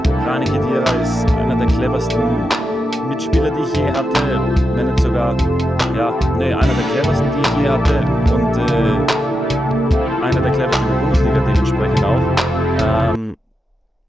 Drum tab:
CC |----------------|----------------|x---------------|----------------|
HH |x-x-x-x-x-x-x-x-|x-x-x-x-x-xxx-x-|x-x-x-x-x-x-x-x-|x-x-x-x-x-x-x-x-|
CP |----x-------x---|---xx-------x---|----x-x-----x---|----x-------x---|
CG |----------------|----------------|o-ooo-ooo-ooo-oo|--ooo-ooo-ooo-oo|
BD |o-----o-o-------|o-----o-o-o---o-|o-----o-o-------|o-----o-o-------|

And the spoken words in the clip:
Rani Kedira ist einer der cleversten Mitspieler, die ich je hatte, wenn nicht sogar, ja, nee, einer der cleversten, die ich je hatte und äh, einer der cleversten in der Bundesliga dementsprechend auch. Ähm,